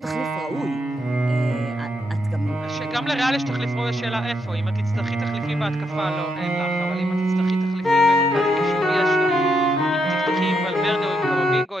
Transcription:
<<
  \new Staff \with { instrumentName = "Viola" } { \time 4/4 \key ees \minor \tempo 4 = 62 r1 | r1 | bes'8 aes'8 ges'8 f'8 ees'8 bes'8 aes'8 ges'8 | }
  \new Staff \with { instrumentName = "Cello" } { \clef bass \time 4/4 \key ees \minor ees8 des8 ces8 bes,8 aes,8 ees8 des8 ces8 | bes,8 aes,8 bes,8 d8 ees8 f8 ges4 | des8 ees16 f16 ees8 des8 ees16 f16 ges16 f16 ees8 des16 c16 | }
>>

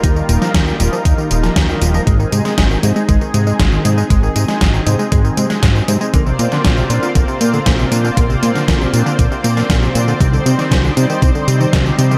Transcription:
<<
  \new Staff \with { instrumentName = "Analog synth pad" } { \time 4/4 \key aes \lydian \tempo 4 = 118 << { <bes ees' bes'>1 | <c' aes'>1~ | <c' aes'>1 | <c'' d''>1~ |
<c'' d''>1~ | <c'' d''>1 | } \\ { <g f'>1 | r1 | r1 | <bes f'>1~ |
<bes f'>1 | <g ees'>1 | } >> }
  \new Staff \with { instrumentName = "Clean electric guitar" } { \time 4/4 \key aes \lydian ees'16 r16 ees'16 ees'16 ees'16 r16 g'16 bes'16 ees'16 r16 ees'16 ees'16 ees'16 r16 g'16 bes'16 | aes16 r16 aes16 aes16 aes16 r16 c'16 ees'16 aes16 r16 aes16 aes16 aes16 r16 c'16 ees'16 | aes16 r16 aes16 aes16 aes16 r16 c'16 ees'16 aes16 r16 aes16 aes16 aes16 r16 c'16 ees'16 | bes16 r16 bes16 bes16 bes16 r16 d'16 f'16 bes16 r16 bes16 bes16 bes16 r16 d'16 f'16 |
bes16 r16 bes16 bes16 bes16 r16 d'16 f'16 bes16 r16 bes16 bes16 bes16 r16 d'16 f'16 | c'16 r16 c'16 c'16 c'16 r16 ees'16 g'16 c'16 r16 c'16 c'16 c'16 r16 ees'16 g'16 | }
  \new Staff \with { instrumentName = "Synth arpeggio sound" } { \clef bass \time 4/4 \key aes \lydian f16 ees16 bes,16 f16 f16 ees16 bes,16 f16 f16 ees16 bes,16 f16 f16 ees16 bes,16 f16 | aes16 ees16 c16 aes16 aes16 ees16 c16 aes16 aes16 ees16 c16 aes16 aes16 ees16 c16 aes16 | aes16 ees16 c16 aes16 aes16 ees16 c16 aes16 aes16 ees16 c16 aes16 aes16 ees16 c16 aes16 | d16 c16 bes,16 d16 d16 c16 bes,16 d16 d16 c16 bes,16 d16 d16 c16 bes,16 d16 |
d16 c16 bes,16 d16 d16 c16 bes,16 d16 d16 c16 bes,16 d16 d16 c16 bes,16 d16 | ees16 d16 c16 ees16 ees16 d16 c16 ees16 ees16 d16 c16 ees16 ees16 d16 c16 ees16 | }
  \new Staff \with { instrumentName = "Analog synth bass" } { \clef bass \time 4/4 \key aes \lydian ees,8 ees,,8 ees,8 ees,,8 ees,8 ees,,8 ees,8 ees,,8 | aes,,8 aes,8 aes,,8 aes,8 aes,,8 aes,8 aes,,8 aes,8 | aes,,8 aes,8 aes,,8 aes,8 aes,,8 aes,8 aes,,8 aes,8 | bes,,8 bes,8 bes,,8 bes,8 bes,,8 bes,8 bes,,8 bes,8 |
bes,,8 bes,8 bes,,8 bes,8 bes,,8 bes,8 bes,,8 bes,8 | c,8 c8 c,8 c8 c,8 c8 c,8 c8 | }
  \new DrumStaff \with { instrumentName = "Drums" } \drummode { \time 4/4 <hh bd tamb>16 tamb16 <hh tamb>16 <sn tamb>16 <hh bd sn tamb>16 tamb16 <hh tamb>16 tamb16 <hh bd tamb>16 tamb16 <hh tamb>16 <sn tamb>16 <hh bd sn tamb>16 tamb16 <hh tamb>16 tamb16 | <hh bd tamb>16 tamb16 <hh tamb>16 <sn tamb>16 <hh bd sn tamb>16 tamb16 <hh tamb>16 tamb16 <hh bd tamb>16 tamb16 <hh tamb>16 tamb16 <hh bd sn tamb>16 tamb16 <hh tamb>16 tamb16 | <hh bd tamb>16 tamb16 <hh tamb>16 <sn tamb>16 <hh bd sn tamb>16 tamb16 <hh tamb>16 tamb16 <hh bd tamb>16 tamb16 <hh tamb>16 <sn tamb>16 <hh bd sn tamb>16 tamb16 <hh tamb>16 tamb16 | <hh bd tamb>16 tamb16 <hh tamb>16 <sn tamb>16 <hh bd sn tamb>16 tamb16 <hh tamb>16 tamb16 <hh bd tamb>16 tamb16 <hh tamb>16 tamb16 <hh bd sn tamb>16 tamb16 <hh tamb>16 tamb16 |
<hh bd tamb>16 tamb16 <hh tamb>16 <sn tamb>16 <hh bd sn tamb>16 tamb16 <hh tamb>16 tamb16 <hh bd tamb>16 tamb16 <hh tamb>16 <sn tamb>16 <hh bd sn tamb>16 tamb16 <hh tamb>16 tamb16 | <hh bd tamb>16 tamb16 <hh tamb>16 <sn tamb>16 <hh bd sn tamb>16 tamb16 <hh tamb>16 tamb16 <hh bd tamb>16 tamb16 <hh tamb>16 tamb16 <hh bd sn tamb>16 tamb16 <hh tamb>16 tamb16 | }
>>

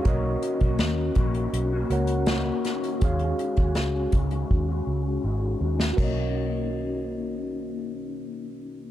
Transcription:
<<
  \new Staff \with { instrumentName = "Tine electric piano" } { \time 4/4 \key b \lydian \tempo 4 = 81 <fis' ais' cis'' dis''>2~ <fis' ais' cis'' dis''>8 <fis' ais' cis'' fis''>4. | <fis' gis' cis'' eis''>1 | <fis' ais' cis'' dis''>1 | }
  \new Staff \with { instrumentName = "Clean electric guitar" } { \time 4/4 \key b \lydian <b, ais cis' fis'>8. <ais cis' fis'>8. <dis ais cis' fis'>8. <ais cis' fis'>8. <dis ais cis' fis'>8 <dis ais cis' fis'>8 | <dis gis cis' fis'>8. <gis cis' fis'>8. <dis gis cis' fis'>8. <gis cis' fis'>8. <dis gis cis' fis'>8 <dis gis cis' fis'>8 | <b, dis ais cis' fis'>1 | }
  \new Staff \with { instrumentName = "Fingered electric bass" } { \clef bass \time 4/4 \key b \lydian b,,8 r16 b,,16 dis,8 ais,,8 b,,8 cis,4 r8 | dis,8 r16 dis,16 cis,8 cis,8 dis,8 cis,8 gis,,8 dis,8 | b,,1 | }
  \new DrumStaff \with { instrumentName = "Drums" } \drummode { \time 4/4 <hh bd>8 hh16 <hh bd>16 <hh sn>8 <hh bd>16 hh16 hh8 hh16 hh16 <hh sn>8 <hh sn>16 hh16 | <hh bd>16 hh16 hh16 <hh bd>16 <hh sn>8 <hh bd>16 hh16 bd4 r8. sn16 | <cymc bd>4 r4 r4 r4 | }
>>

